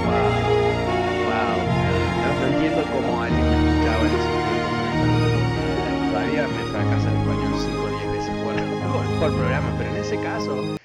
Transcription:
X:1
M:4/4
L:1/16
Q:1/4=72
K:Abmix
V:1 name="Violin section"
=d f a b a f d f a b a f d f a b | e g b e' b g e g b e' b g e g b e' | e a c' e' c' a e a c' e' c' a e a c' e' |]
V:2 name="Violin section"
f16 | g16 | a8- a2 c6 |]
V:3 name="Viola section"
B16 | B16 | A12- A3 z |]
V:4 name="Cello section"
A4 G4 F4 =D2 z2 | E4 F4 E2 D6 | D4 C8- C2 z2 |]
V:5 name="Grand piano"
B,,, F,, B, =D F D B, F,, B,,, B, F,, D F D B, F,, | E,, B,, B, E G E B, B,, E,, B, B,, E G E B, B,, | A,, E, A, E A E A, E, A,, A, E, E A E A, E, |]
V:6 name="Double bass section" clef=bass
B,,,4 z4 F,,,4 z4 | E,,4 z4 B,,,4 z4 | A,,,4 z4 E,,4 z4 |]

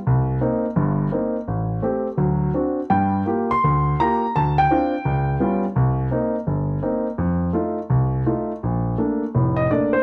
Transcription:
X:1
M:4/4
L:1/8
Q:"Swing" 1/4=168
K:Bb
V:1 name="Grand piano"
z8 | z8 | g2 z c'3 b2 | a g6 z |
z8 | z8 | z4 z e d c |]
V:2 name="Grand piano"
C,,2 [B,CE] z [G,,,G,,]2 [B,CE] z | A,,,2 [A,CG] z [D,,^F,]2 [CD^F] z | [G,,G,]2 [B,FG] z D,,2 [B,FG] z | D,,2 [CDF] z _D,,2 [G,_C_DF] z |
C,,2 [B,CE] z G,,,2 [B,CE] z | F,,2 [A,EF] z C,,2 [A,EF] z | B,,,2 [A,B,D] z [F,,,A,,]2 [A,B,D] z |]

